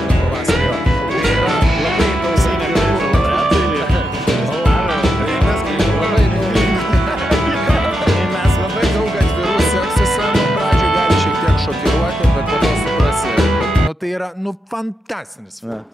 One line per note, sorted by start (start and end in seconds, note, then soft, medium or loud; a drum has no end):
0.00 0.10 C#4 medium
0.09 0.32 E1 loud
0.09 0.33 E2 medium
0.09 0.31 E2 medium
0.09 0.33 B2 medium
0.09 0.31 B2 loud
0.09 0.33 E3 medium
0.09 0.32 G#3 medium
0.09 0.32 D4 medium
0.09 0.31 E4 medium
0.09 kick loud
0.09 snare soft
0.32 0.47 E2 medium
0.32 0.47 B2 medium
0.32 0.46 E3 soft
0.32 0.47 G#3 medium
0.32 0.47 D4 medium
0.32 0.47 E4 medium
0.32 muted upright bass stroke medium
0.32 snare soft
0.47 0.70 E1 medium
0.47 0.71 E2 medium
0.47 0.69 E2 medium
0.47 0.71 B2 medium
0.47 0.69 C#3 medium
0.47 0.71 E3 medium
0.47 0.71 G#3 medium
0.47 0.70 D4 medium
0.47 0.69 E4 medium
0.47 0.71 B4 loud
0.47 snare loud
0.47 hi-hat pedal medium
0.70 0.85 E2 medium
0.70 0.85 C#3 medium
0.70 0.83 E3 soft
0.70 0.85 G#3 soft
0.70 0.85 D4 medium
0.70 0.86 E4 medium
0.70 0.85 E4 medium
0.70 muted upright bass stroke medium
0.70 snare soft
0.84 1.08 G#1 loud
0.84 1.07 E2 medium
0.84 1.07 C#3 medium
0.84 1.09 E3 medium
0.84 1.08 G#3 medium
0.84 1.08 D4 medium
0.84 1.07 E4 medium
0.84 1.11 B4 medium
0.84 kick loud
0.84 snare soft
1.08 1.23 B1 medium
1.08 1.22 E2 medium
1.08 1.23 C#3 medium
1.08 1.23 E3 soft
1.08 1.23 G#3 soft
1.08 1.23 D4 medium
1.08 1.23 E4 medium
1.08 1.23 C#5 medium
1.08 snare soft
1.17 snare soft
1.23 1.46 G#1 medium
1.23 1.47 E2 medium
1.23 1.45 E2 medium
1.23 1.47 B2 medium
1.23 1.45 B2 loud
1.23 1.47 E3 medium
1.23 1.46 G#3 medium
1.23 1.45 D4 medium
1.23 1.44 E4 medium
1.23 1.48 B4 loud
1.23 snare medium
1.23 hi-hat pedal medium
1.46 1.60 E2 medium
1.46 1.60 B2 medium
1.46 1.60 E3 medium
1.46 1.61 G#3 medium
1.46 1.62 D4 medium
1.46 1.61 E4 medium
1.46 1.61 A4 loud
1.46 snare medium
1.61 1.84 A1 loud
1.61 1.82 A2 medium
1.61 1.85 A2 medium
1.61 1.85 E3 medium
1.61 1.83 E3 loud
1.61 1.85 G3 medium
1.61 1.84 C#4 medium
1.61 1.83 E4 medium
1.61 kick loud
1.61 snare soft
1.61 crash loud
1.84 1.98 A2 medium
1.84 1.98 E3 medium
1.84 1.99 G3 soft
1.84 1.99 C#4 soft
1.84 1.99 E4 medium
1.84 2.01 F#4 loud
1.84 muted upright bass stroke medium
1.84 snare soft
1.93 snare soft
1.99 2.22 C#2 medium
1.99 2.20 A2 medium
1.99 2.23 A2 medium
1.99 2.23 E3 medium
1.99 2.21 F#3 medium
1.99 2.23 G3 medium
1.99 2.22 C#4 medium
1.99 2.63 E4 medium
1.99 2.21 E4 medium
1.99 snare loud
1.99 hi-hat pedal medium
2.22 2.36 A2 medium
2.22 2.36 F#3 medium
2.22 2.36 G3 soft
2.22 2.37 C#4 medium
2.22 2.37 E4 medium
2.22 muted upright bass stroke medium
2.22 snare soft
2.36 2.60 C#2 loud
2.36 2.58 A2 medium
2.36 2.60 E3 medium
2.36 2.59 F#3 loud
2.36 2.61 G3 medium
2.36 2.60 C#4 medium
2.36 2.58 E4 medium
2.36 kick loud
2.36 snare soft
2.60 2.74 A2 medium
2.60 2.74 F#3 medium
2.60 2.75 G3 medium
2.60 2.75 C#4 medium
2.60 2.75 E4 medium
2.60 2.78 F#4 medium
2.60 muted upright bass stroke medium
2.60 snare soft
2.75 2.98 G1 medium
2.75 2.96 A2 loud
2.75 2.99 A2 medium
2.75 2.96 E3 loud
2.75 2.99 E3 medium
2.75 2.99 G3 medium
2.75 2.98 C#4 medium
2.75 2.97 E4 loud
2.75 2.99 A4 medium
2.75 snare loud
2.75 hi-hat pedal medium
2.98 3.12 A2 medium
2.98 3.12 E3 medium
2.98 3.13 G3 medium
2.98 3.14 C#4 medium
2.98 3.13 E4 medium
2.98 3.13 C#5 medium
2.98 snare soft
3.13 3.36 D2 loud
3.13 3.34 D3 medium
3.13 3.37 D3 medium
3.13 3.34 A3 loud
3.13 3.37 A3 medium
3.13 3.37 C4 medium
3.13 3.36 F#4 medium
3.13 3.88 D5 loud
3.13 kick loud
3.13 snare soft
3.37 3.50 D3 medium
3.37 3.50 A3 medium
3.37 3.51 A3 soft
3.37 3.52 C4 medium
3.37 3.52 F#4 soft
3.37 muted upright bass stroke medium
3.37 snare soft
3.51 3.74 D2 medium
3.51 3.75 D3 medium
3.51 3.73 D3 medium
3.51 3.75 A3 medium
3.51 3.73 B3 loud
3.51 3.75 C4 medium
3.51 3.73 F#4 medium
3.51 snare loud
3.51 hi-hat pedal medium
3.75 3.88 D3 medium
3.75 3.89 A3 medium
3.75 3.88 B3 medium
3.75 3.90 C4 medium
3.75 3.89 F#4 medium
3.75 muted upright bass stroke medium
3.75 snare soft
3.89 4.12 F#2 loud
3.89 4.13 D3 medium
3.89 4.11 D3 medium
3.89 4.13 A3 medium
3.89 4.11 B3 loud
3.89 4.12 C4 medium
3.89 4.11 F#4 medium
3.89 kick loud
3.89 snare soft
4.12 4.27 A2 medium
4.12 4.26 D3 medium
4.12 4.26 A3 medium
4.12 4.26 B3 medium
4.12 4.27 C4 medium
4.12 4.27 F#4 medium
4.12 snare soft
4.20 snare soft
4.27 4.50 B2 medium
4.27 4.51 D3 medium
4.27 4.48 D3 loud
4.27 4.48 A3 loud
4.27 4.51 A3 loud
4.27 4.50 C4 loud
4.27 4.49 F#4 loud
4.27 snare loud
4.27 hi-hat pedal medium
4.50 4.64 D3 medium
4.50 4.64 A3 medium
4.50 4.65 A3 medium
4.50 4.66 C4 medium
4.50 4.65 F#4 medium
4.50 muted upright bass stroke medium
4.50 snare soft
4.65 4.88 A1 loud
4.65 4.86 A2 medium
4.65 4.89 A2 medium
4.65 4.86 E3 medium
4.65 4.89 E3 medium
4.65 4.89 G3 medium
4.65 4.88 C#4 medium
4.65 4.87 E4 medium
4.65 4.88 A4 loud
4.65 kick loud
4.65 snare soft
4.88 5.02 A2 medium
4.88 5.02 E3 medium
4.88 5.02 G3 soft
4.88 5.03 C#4 soft
4.88 5.03 E4 soft
4.88 5.03 G4 loud
4.88 muted upright bass stroke medium
4.88 snare soft
4.96 snare soft
5.03 5.26 C#2 medium
5.03 5.26 A2 medium
5.03 5.24 A2 medium
5.03 5.27 E3 medium
5.03 5.25 F#3 medium
5.03 5.27 G3 medium
5.03 5.26 C#4 medium
5.03 5.26 E4 medium
5.03 5.25 E4 medium
5.03 snare loud
5.03 hi-hat pedal medium
5.26 5.40 A2 medium
5.26 5.40 F#3 medium
5.26 5.40 G3 soft
5.26 5.43 C4 medium
5.26 5.41 C#4 medium
5.26 5.41 E4 medium
5.26 muted upright bass stroke medium
5.26 snare soft
5.40 5.64 C#2 loud
5.40 5.62 A2 medium
5.40 5.64 E3 medium
5.40 5.62 F#3 medium
5.40 5.65 G3 medium
5.40 5.64 A3 loud
5.40 5.64 C#4 medium
5.40 5.62 E4 medium
5.40 kick loud
5.40 snare soft
5.63 5.78 A2 medium
5.63 5.78 F#3 medium
5.63 5.81 G3 medium
5.63 5.78 G3 soft
5.63 5.79 C#4 medium
5.63 5.79 E4 medium
5.63 snare soft
5.79 6.02 G1 medium
5.79 6.02 A2 medium
5.79 6.00 A2 medium
5.79 6.02 E3 medium
5.79 6.01 E3 medium
5.79 6.00 E3 loud
5.79 6.03 G3 medium
5.79 6.02 C#4 medium
5.79 6.00 E4 medium
5.79 snare loud
5.79 hi-hat pedal medium
6.02 6.16 A2 medium
6.02 6.16 E3 medium
6.02 6.17 G3 soft
6.02 6.16 A3 loud
6.02 6.17 C#4 soft
6.02 6.17 E4 medium
6.02 muted upright bass stroke medium
6.02 snare soft
6.17 6.40 A1 loud
6.17 6.40 A2 medium
6.17 6.38 A2 medium
6.17 6.38 E3 loud
6.17 6.41 E3 medium
6.17 6.41 G3 medium
6.17 6.40 C#4 medium
6.17 6.39 E4 medium
6.17 kick loud
6.17 snare soft
6.40 6.54 A2 medium
6.40 6.54 E3 medium
6.40 6.55 G3 medium
6.40 6.56 C#4 medium
6.40 6.55 E4 medium
6.40 muted upright bass stroke medium
6.40 snare soft
6.55 6.77 A1 medium
6.55 6.76 A2 medium
6.55 6.78 A2 medium
6.55 6.79 E3 medium
6.55 6.76 F#3 medium
6.55 6.79 G3 medium
6.55 6.78 C#4 medium
6.55 6.77 E4 medium
6.55 6.80 F#4 loud
6.55 snare loud
6.55 hi-hat pedal medium
6.78 6.92 A2 medium
6.78 6.92 F#3 medium
6.78 6.93 G3 soft
6.78 6.94 C#4 medium
6.78 6.93 E4 medium
6.78 7.15 E4 medium
6.78 muted upright bass stroke medium
6.78 snare soft
6.93 7.16 C#2 loud
6.93 7.14 A2 medium
6.93 7.16 E3 medium
6.93 7.14 F#3 medium
6.93 7.17 G3 medium
6.93 7.16 C#4 medium
6.93 7.15 E4 medium
6.93 kick loud
6.93 snare soft
7.16 7.30 E2 medium
7.16 7.29 A2 medium
7.16 7.30 F#3 medium
7.16 7.31 G3 soft
7.16 7.33 C#4 medium
7.16 7.31 C#4 soft
7.16 7.31 E4 medium
7.16 snare soft
7.31 7.53 C#2 medium
7.31 7.52 A2 medium
7.31 7.54 A2 medium
7.31 7.52 E3 medium
7.31 7.54 E3 medium
7.31 7.55 G3 medium
7.31 7.54 C#4 loud
7.31 7.55 E4 medium
7.31 7.52 E4 loud
7.31 snare loud
7.31 hi-hat pedal medium
7.54 7.67 A2 medium
7.54 7.68 E3 medium
7.54 7.69 G3 soft
7.54 7.68 C#4 loud
7.54 7.69 C#4 soft
7.54 7.69 E4 medium
7.54 muted upright bass stroke medium
7.54 snare soft
7.69 7.91 D2 loud
7.69 7.92 D3 medium
7.69 7.90 D3 medium
7.69 7.90 A3 loud
7.69 7.93 A3 medium
7.69 7.91 C4 medium
7.69 7.91 E4 loud
7.69 7.90 F#4 medium
7.69 kick loud
7.69 snare soft
7.91 8.05 D3 medium
7.91 8.06 A3 medium
7.91 8.06 A3 soft
7.91 8.07 C4 soft
7.91 8.66 D4 loud
7.91 8.06 F#4 soft
7.91 muted upright bass stroke medium
7.91 snare soft
8.00 snare soft
8.07 8.29 F#2 medium
8.07 8.28 D3 medium
8.07 8.30 D3 medium
8.07 8.31 A3 medium
8.07 8.28 B3 medium
8.07 8.30 C4 medium
8.07 8.29 F#4 medium
8.07 snare loud
8.07 hi-hat pedal medium
8.30 8.43 D3 medium
8.30 8.44 A3 soft
8.30 8.44 B3 medium
8.30 8.45 C4 medium
8.30 8.45 F#4 medium
8.30 snare soft
8.44 8.67 F#2 loud
8.44 8.68 D3 medium
8.44 8.66 D3 medium
8.44 8.68 A3 medium
8.44 8.66 B3 medium
8.44 8.68 C4 medium
8.44 8.66 F#4 medium
8.44 kick loud
8.44 snare soft
8.67 8.81 D3 medium
8.67 8.82 A3 medium
8.67 8.81 B3 medium
8.67 8.82 C4 medium
8.67 8.82 F#4 medium
8.67 muted upright bass stroke medium
8.67 snare soft
8.82 9.05 C2 medium
8.82 9.06 D3 medium
8.82 9.04 D3 medium
8.82 9.06 A3 loud
8.82 9.04 A3 medium
8.82 9.06 C4 loud
8.82 9.05 F#4 loud
8.82 snare loud
8.82 hi-hat pedal medium
9.06 9.19 D3 medium
9.06 9.19 A3 medium
9.06 9.20 A3 soft
9.06 9.20 C4 medium
9.06 9.21 F#4 medium
9.06 muted upright bass stroke medium
9.06 snare soft
9.20 9.43 D2 loud
9.20 9.44 D3 medium
9.20 9.41 D3 medium
9.20 9.42 A3 loud
9.20 9.44 A3 medium
9.20 9.43 C4 medium
9.20 9.42 F#4 loud
9.20 kick loud
9.20 snare soft
9.43 9.57 D3 medium
9.43 9.58 A3 medium
9.43 9.58 A3 soft
9.43 9.58 C4 soft
9.43 9.58 F#4 medium
9.43 9.60 A4 loud
9.43 muted upright bass stroke medium
9.43 snare soft
9.58 9.81 D2 medium
9.58 9.82 D3 medium
9.58 9.80 D3 medium
9.58 9.82 A3 medium
9.58 9.80 B3 medium
9.58 9.82 C4 medium
9.58 9.80 F#4 medium
9.58 9.81 B4 loud
9.58 snare loud
9.58 hi-hat pedal medium
9.81 9.95 D3 medium
9.81 9.95 A3 soft
9.81 9.95 B3 medium
9.81 9.96 C4 soft
9.81 9.96 F#4 medium
9.81 9.98 A4 loud
9.81 muted upright bass stroke medium
9.81 snare soft
9.95 10.19 F#2 loud
9.95 10.19 D3 medium
9.95 10.18 D3 medium
9.95 10.20 A3 medium
9.95 10.18 B3 loud
9.95 10.19 C4 medium
9.95 10.18 F#4 medium
9.95 10.18 B4 loud
9.95 kick loud
9.95 snare soft
10.19 10.34 A2 medium
10.19 10.33 D3 medium
10.19 10.34 A3 soft
10.19 10.33 B3 medium
10.19 10.34 C4 soft
10.19 10.34 F#4 medium
10.19 10.36 A4 loud
10.19 snare soft
10.34 10.57 B2 medium
10.34 10.58 D3 medium
10.34 10.56 D3 medium
10.34 10.58 A3 medium
10.34 10.56 A3 loud
10.34 10.57 C4 medium
10.34 10.56 F#4 loud
10.34 10.57 B4 loud
10.34 snare loud
10.34 hi-hat pedal medium
10.57 10.71 D3 medium
10.57 10.71 A3 medium
10.57 10.72 A3 medium
10.57 10.72 C4 medium
10.57 10.72 F#4 medium
10.57 11.68 A4 loud
10.57 muted upright bass stroke medium
10.57 snare soft
10.72 10.95 D2 loud
10.72 10.96 D3 medium
10.72 10.93 D3 medium
10.72 10.96 A3 medium
10.72 10.94 A3 medium
10.72 10.95 C4 medium
10.72 10.94 F#4 medium
10.72 kick loud
10.72 snare soft
10.95 11.09 D3 medium
10.95 11.09 A3 medium
10.95 11.09 A3 soft
10.95 11.10 C4 medium
10.95 11.10 F#4 medium
10.95 muted upright bass stroke medium
10.95 snare soft
11.10 11.32 F#2 medium
11.10 11.33 D3 medium
11.10 11.31 D3 medium
11.10 11.34 A3 medium
11.10 11.31 B3 medium
11.10 11.32 C4 medium
11.10 11.31 F#4 loud
11.10 snare loud
11.10 hi-hat pedal medium
11.32 11.47 D3 medium
11.32 11.47 A3 medium
11.32 11.47 B3 medium
11.32 11.47 C4 medium
11.32 11.48 F#4 medium
11.32 muted upright bass stroke medium
11.32 snare soft
11.47 11.70 F#2 loud
11.47 11.71 D3 medium
11.47 11.69 D3 medium
11.47 11.71 A3 medium
11.47 11.69 B3 medium
11.47 11.70 C4 medium
11.47 11.69 F#4 medium
11.47 kick loud
11.47 snare soft
11.70 11.85 D3 medium
11.70 11.85 A3 soft
11.70 11.85 B3 loud
11.70 11.85 C4 medium
11.70 11.85 F#4 medium
11.70 muted upright bass stroke medium
11.70 snare soft
11.85 12.08 B1 medium
11.85 12.09 D3 medium
11.85 12.07 D3 medium
11.85 12.09 A3 loud
11.85 12.07 A3 loud
11.85 12.08 C4 loud
11.85 12.07 F#4 loud
11.85 snare loud
11.85 hi-hat pedal medium
12.08 12.22 D3 medium
12.08 12.22 A3 medium
12.08 12.24 A3 medium
12.08 12.24 C4 medium
12.08 12.23 F#4 medium
12.08 snare soft
12.23 12.46 A1 loud
12.23 12.47 A2 medium
12.23 12.45 A2 medium
12.23 12.47 E3 medium
12.23 12.45 E3 loud
12.23 12.47 G3 medium
12.23 12.46 C#4 medium
12.23 12.45 E4 medium
12.23 kick loud
12.23 snare soft
12.46 12.61 A2 medium
12.46 12.61 E3 medium
12.46 12.61 G3 soft
12.46 12.61 C#4 soft
12.46 12.61 E4 medium
12.46 12.64 A4 loud
12.46 muted upright bass stroke medium
12.46 snare soft
12.60 12.84 A1 medium
12.60 12.84 A2 medium
12.60 12.83 A2 medium
12.60 12.85 E3 medium
12.60 12.83 F#3 medium
12.60 12.85 G3 medium
12.60 12.84 C#4 medium
12.60 12.83 E4 medium
12.60 12.85 F#4 loud
12.60 snare loud
12.60 hi-hat pedal medium
12.84 12.98 A2 medium
12.84 12.98 F#3 medium
12.84 12.98 G3 soft
12.84 12.99 C#4 soft
12.84 12.99 E4 medium
12.84 12.99 B4 medium
12.84 muted upright bass stroke medium
12.84 snare soft
12.98 13.22 C#2 loud
12.98 13.20 A2 medium
12.98 13.22 E3 medium
12.98 13.21 F#3 medium
12.98 13.23 G3 medium
12.98 13.22 C#4 medium
12.98 13.21 E4 medium
12.98 13.25 A4 loud
12.98 kick loud
12.98 snare soft
13.22 13.37 E2 medium
13.22 13.36 A2 medium
13.22 13.36 F#3 medium
13.22 13.37 G3 medium
13.22 13.37 C#4 medium
13.22 13.37 E4 medium
13.22 13.39 F#4 medium
13.22 snare soft
13.37 13.60 D#2 medium
13.37 13.58 A2 medium
13.37 13.61 A2 loud
13.37 13.58 E3 loud
13.37 13.61 E3 medium
13.37 13.61 G3 medium
13.37 13.61 C#4 medium
13.37 13.59 E4 medium
13.37 13.62 B4 loud
13.37 snare loud
13.37 hi-hat pedal medium
13.60 13.74 A2 medium
13.60 13.74 E3 medium
13.60 13.75 G3 soft
13.60 13.76 C#4 medium
13.60 13.75 E4 medium
13.60 13.88 G#4 loud
13.60 muted upright bass stroke medium
13.60 snare soft
13.75 13.88 E1 loud
13.75 13.88 E2 medium
13.75 13.88 B2 medium
13.75 13.88 B2 loud
13.75 13.88 E3 medium
13.75 13.88 G#3 medium
13.75 13.88 D4 medium
13.75 13.88 E4 medium
13.75 kick loud
13.75 snare soft